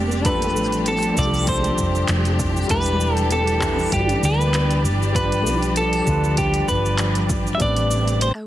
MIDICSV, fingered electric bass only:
0, 0, Header, 1, 2, 480
1, 0, Start_track
1, 0, Tempo, 612245
1, 199, Time_signature, 4, 2, 24, 8
1, 6538, End_track
2, 0, Start_track
2, 0, Title_t, "Fingered electric bass"
2, 0, Program_c, 0, 33
2, 0, Note_on_c, 0, 29, 87
2, 435, Note_off_c, 0, 29, 0
2, 435, Note_on_c, 0, 33, 88
2, 861, Note_off_c, 0, 33, 0
2, 917, Note_on_c, 0, 36, 86
2, 1342, Note_off_c, 0, 36, 0
2, 1396, Note_on_c, 0, 29, 77
2, 1627, Note_off_c, 0, 29, 0
2, 1631, Note_on_c, 0, 29, 79
2, 2059, Note_off_c, 0, 29, 0
2, 2114, Note_on_c, 0, 28, 95
2, 3020, Note_off_c, 0, 28, 0
2, 3074, Note_on_c, 0, 31, 82
2, 3246, Note_off_c, 0, 31, 0
2, 3315, Note_on_c, 0, 38, 84
2, 3794, Note_on_c, 0, 31, 86
2, 3806, Note_off_c, 0, 38, 0
2, 4276, Note_off_c, 0, 31, 0
2, 4276, Note_on_c, 0, 35, 88
2, 4701, Note_off_c, 0, 35, 0
2, 4758, Note_on_c, 0, 38, 84
2, 5182, Note_off_c, 0, 38, 0
2, 5238, Note_on_c, 0, 31, 79
2, 5902, Note_off_c, 0, 31, 0
2, 5959, Note_on_c, 0, 33, 99
2, 6538, Note_off_c, 0, 33, 0
2, 6538, End_track
0, 0, End_of_file